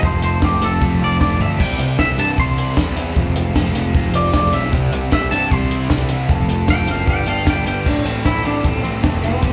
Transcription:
Already playing: C4
0.02 F1 F2 C4 F4 A4 C5, kick
0.21 F1 F4 A4 C5, closed hi-hat
0.41 F1 F3 C4 F4 A4, kick, snare
0.45 G4
0.61 F1 C4 F4 A4, closed hi-hat
0.81 F1 A3, kick, high tom
1.01 F1 F4 D5
1.19 F1 A3 C4 F4 A4 D5, kick, snare
1.38 D2 F3 F4 A4 E5, floor tom
1.57 C2 C3 G3 C4 E4 G5, kick, crash
1.77 C2 C4 E4, closed hi-hat
1.97 C2 E3 G3 C4 E4 E5, kick, snare, tambourine
2.16 G2 C4 E4 A5, closed hi-hat
2.37 C2 G3 C6, kick
2.57 E4, closed hi-hat
2.76 E2 G3 C4 E4, kick, snare, tambourine
2.96 E3 C4 E4, closed hi-hat
3.15 F1 F2 G#3 C4 F4, kick
3.36 F1 C4 F4, closed hi-hat
3.56 F1 F3 G#3 C4 F4, kick, snare, tambourine
3.75 F1 C4 F4, closed hi-hat
3.94 F1 G#3, kick
4.14 F1 F4 D5, closed hi-hat
4.33 F1 G#3 C4 F4 D5, kick, snare, tambourine
4.53 B1 F3 C4 F4 E5, closed hi-hat
4.63 snare
4.72 C2 C3 G3 C4 E4 G5, kick
4.92 C2 C4 E4, closed hi-hat
5.11 C2 E3 G3 C4 E4 E5, kick, snare, tambourine
5.31 G2 C4 E4 A5, closed hi-hat
5.51 C2 G3 C6, kick
5.71 E4, closed hi-hat
5.90 C2 G3 C4 E4, kick, snare, tambourine
6.09 E3 C4 E4, closed hi-hat
6.29 F1 F2 C4 F4 A4, kick
6.49 F1 F4 A4, closed hi-hat
6.68 F1 F3 C4 F4 A4 G5, kick, snare, tambourine
6.87 F#1 C4 F4 A4 F5, closed hi-hat
7.07 G1 G3 B3 D4 G4 G5, kick
7.27 G1 A4 F5, closed hi-hat
7.46 G1 B3 D4 G4 G5, kick, snare, tambourine
7.65 G1 G3 D4 G4 G5, closed hi-hat
7.85 A1 A2 E3 A3 C4 D4, kick, crash
8.04 A1 A3 C4 E4, closed hi-hat
8.24 A1 E3 A3 C4 E4 A4, kick, snare, closed hi-hat
8.44 A1 D4 E4, closed hi-hat
8.64 A1 G3 C4, kick, closed hi-hat
8.83 A1 A3 C4, closed hi-hat
9.02 F1 E3 A3 C4 E4, kick, snare, closed hi-hat
9.22 G3 A3 C4, snare, closed hi-hat
9.41 G1 E3 G3 A#3 C4 G4, kick, closed hi-hat

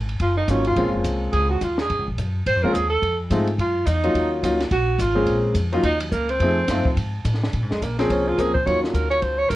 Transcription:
Already playing: G#1
0.09 ride
0.20 F#1 F4, kick, ride
0.37 D#4
0.48 G#1 F#3 A#3 C#4 D#4 F4, kick, hi-hat pedal, ride
0.64 F4, ride
0.76 A#1 G#3 A#3 C4 C#4 F4, kick, ride
0.85 G#1
0.94 F1
1.04 C2, kick, hi-hat pedal, ride
1.33 C#2 G#4, kick, ride
1.50 F#4
1.61 D#2 F4, kick, hi-hat pedal, ride
1.78 G#4, snare
1.90 F2, kick, ride
1.99 C#2
2.08 A#1
2.18 F#2, kick, hi-hat pedal, ride
2.46 G#2 C5, kick, ride
2.56 F2
2.63 C#2 G#3 A#3 C4 C#4 F4 A#4
2.74 D#2 G#4, kick, hi-hat pedal, ride
2.90 A4
3.02 F2, kick, ride
3.30 G#2 G#3 A3 C4 D#4 F4, kick, hi-hat pedal, ride
3.47 ride
3.58 F#2 F4, kick, ride
3.86 E2 D#4, kick, hi-hat pedal, ride
4.03 F#3 A#3 C#4 D#4 F4, ride
4.14 D#2, kick, ride
4.43 C#2 F#3 A#3 C#4 D#4 F4, kick, hi-hat pedal, ride
4.60 snare, ride
4.71 A#1 F#4, kick, ride
4.99 G#1 F4, kick, hi-hat pedal, ride
5.15 G#3 A#3 C4 C#4 G#4
5.27 A#1, kick, ride
5.55 F2, kick, hi-hat pedal, ride
5.73 F#3 A#3 C#4 D#4 F4, ride
5.83 D#2 D#4, kick, ride
6.00 F#3, ride
6.11 C#2 A#3, kick, hi-hat pedal
6.29 C4, ride
6.40 F2 F3 A3 C4 D#4 G#4, kick, ride
6.68 F#2 F3 A3 C4 D#4 F4, kick, snare, hi-hat pedal, ride
6.85 muted upright bass stroke, kick
6.97 G#2, kick, ride
7.25 A2, kick, hi-hat pedal, ride
7.34 snare
7.43 snare
7.53 A#2, kick, ride
7.62 G#2
7.70 F2 G#3, snare
7.81 A#1 A#3, kick, hi-hat pedal, ride
7.98 F3 A#3 C4 C#4 G#4, snare, ride
8.10 C2 C#4, kick, ride
8.28 F4
8.38 C#2 F3 A#3 C4 C#4 G#4 A#4, kick, hi-hat pedal, ride
8.54 C5, kick
8.66 D#2 F#3 A#3 C#4 D#4 F4 C#5, kick, ride
8.83 F4, snare
8.94 D2 A#4, kick, hi-hat pedal, ride
9.10 C#5, ride
9.22 C#2 C5, kick, ride
9.38 C#5
9.49 C2 A#4, kick, hi-hat pedal, ride

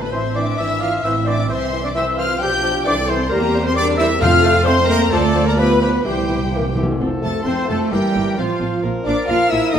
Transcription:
Already playing: A1
0.01 B3 B4 B5
0.11 E3 C4 C5 E5 C6
0.34 E3 D4 C5 D5 D6
0.57 G#1 E3 D4 E4 D5 E5 E6
0.79 F4 D5 F5 F6
0.83 E3 F6
1.02 A1 E3 C4 E4 C5 E5 E6
1.24 E3 D4 C5 D5 D6
1.30 D6
1.47 C2 E3 C4 C5 E5 C6
1.52 C6
1.72 E3 C5
1.84 D4 D5 D6
1.95 E3 C4 E4 C5 E5 E6
2.17 E3 F4 C5 F5 F6
2.38 B1 F3 D4 G4 D5 G5 G6
2.43 G6
2.63 F3 D5
2.85 C2 E3 C4 D4 A4 C5 D5 D6
3.08 E3 C4 C5 C6
3.30 E2 G3 A#3 C4 G4 A#4 C5 A#5
3.54 G3 C5
3.63 C4 C5 C6
3.75 G3 D4 A#4 C5 D5 D6
3.97 G3 E4 C5 E5 E6
4.20 F2 A3 C4 F4 A4 C5 F5 F6
4.44 A3 C5
4.64 A3 C4 C5 C6
4.86 A3 A#3 A#4 C5 A#5
5.10 D2 F3 A3 F4 A4 D5 A5
5.14 C5
5.35 F3 C5
5.45 A#3 A#4 A#5
5.57 F3 G3 B3 F4 G4 B4 B5
5.80 F3 B3 G4 B4 B5
6.04 C2 C3 E3 G3 E4 G4 C5 G5
6.14 C3
6.21 C3
6.29 C3 E3 G4
6.37 C3
6.45 C3
6.51 C3 E3 A#3 G4
6.60 C3
6.68 C3
6.74 C3 E3 A3 G4
6.83 C3
6.91 C3
7.00 F1 F3 C4 A4
7.20 F1 F3 A3 C4 A4 A5
7.25 A4
7.43 F1 F3 C4 C5 C6
7.48 C5
7.66 F3 A3 C4 A4 A5
7.70 F1 A4
7.91 G1 E3 G3 A#3 E4 G4 A#4 G5
8.14 G1 A#3 E4
8.36 A1 F3 C4 F4 C5 F5
8.40 F4
8.60 A1 C4 F4
8.83 A#1 A#3 F4 A#4
9.03 A#1 A#3 D4 F4 D5 D6
9.08 D5
9.26 A#1 A#3 F4 F5 F6
9.30 F5
9.49 A#1 A#3 E4 F4 E5 E6
9.71 C2 D#3 A3 D#4 D#5 D#6
9.75 A4

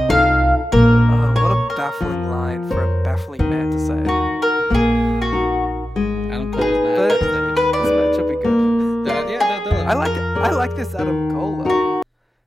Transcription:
0.09 C2 D#4 F4 A4 F5
0.72 A#1 A#3 A#4
1.36 A#4 C#5
1.70 A#4
2.00 F2 F3
2.70 F2 A#4 C5 C#5
3.39 D#2 D#3
4.05 D#4 F#4 A#4
4.42 A#4
4.70 A#1 A#3
4.75 G#4
5.22 F#4
5.32 D#4 F#4 A#4
5.96 G#1 G#3
6.53 A#4
6.58 D#4 G#4 B4
7.10 A#4
7.21 D#2 D#3
7.57 B4
7.73 D5
7.84 D#4 G#4 B4
8.44 A#1 A#3
9.06 F4 G#4 A#4 D5
9.40 G#4
9.70 F2 F3
10.05 A#4
10.35 G#4 A#4 D5
10.98 D#2 D#3
11.65 D#4 F#4 A#4
11.70 F#4

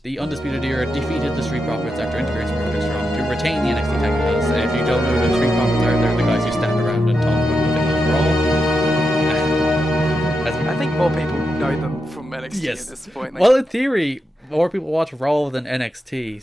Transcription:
0.18 D#2 D#3 F#3 D#4 A#4 D#5
0.51 G#3 F4
0.61 A#3 F#4
0.83 B3 G#4
1.04 A#3 F#4 D#5
1.36 G#3 F4
1.45 F#3 D#4 F5
1.77 F3 C#4
1.87 D#3 G#3 B3 B4 D#5 F5
2.19 F3 C#4
2.28 G#3 D#4
2.61 G#3 F4
2.71 G#3 D#4 B4
3.14 G#5
3.55 D2 G#3 F4 A#4
3.89 A#3 F#4
3.98 D4 G#4 F5
4.19 D4 A#4
4.41 D#2 F#3 B3 G#4 D#5
4.74 A#3 F#4
4.87 F#5
5.07 B3 G#4
5.29 A#1 A#2 A#3 F#4 D#5
5.62 G#3 F4
5.73 F#3 D#4 F#5
6.06 F3 C#4
6.18 A#2 F3 G#3 D4 D5 F5
6.28 A#2
6.52 A#2 F#3 D#4
6.59 A#2
6.66 A#2 G#3 F4 D5
6.76 A#2
6.85 A#2
6.93 A#2
7.02 A#2
7.14 D#2 D#3 D#4 F#4 A#4 D#5 F#5 A#5
7.21 D#3
7.29 D#3
7.36 D#3
7.43 D#3
7.50 D#3
7.58 D#3
7.66 D#3
7.74 D#3
7.81 D#3
7.89 D#3
7.97 D#3
8.04 D#3
8.12 D#3
8.21 D#3
8.28 D#3
8.36 D#3
8.44 D#3
8.51 D#3
8.59 D#3
8.67 D#3
8.75 D#3
8.82 D#3
8.90 D#3
8.97 D#3
9.05 D#3
9.13 D#3
9.20 D#3
9.29 D#3
9.37 D#3
9.44 D#3
9.52 D#3
9.59 D#3
9.68 D#3
9.75 D#3
9.83 D#3
9.90 D#3
9.99 D#3
10.06 D#3
10.15 D#3
10.22 D#3
10.29 D#3
10.37 D#3
10.45 D#3
10.52 D#3
10.60 D#3
10.69 D#3
10.76 D#3
10.83 D#3
10.91 D#3
11.00 D#3
11.07 D#3
11.15 D#3
11.22 D#3
11.31 D#3
11.38 D#3
11.46 D#3
11.54 D#3
11.62 D#3
11.69 D#3
11.77 D#3
11.85 D#3
11.93 D#3

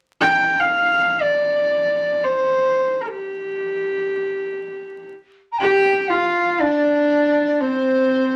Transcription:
0.21 G5
0.60 F5
1.21 D5
2.24 C5
3.01 A#4
3.09 G4
5.52 A#5
5.59 G4 G5
6.08 F4 F5
6.60 D4 D5
7.60 C4 C5

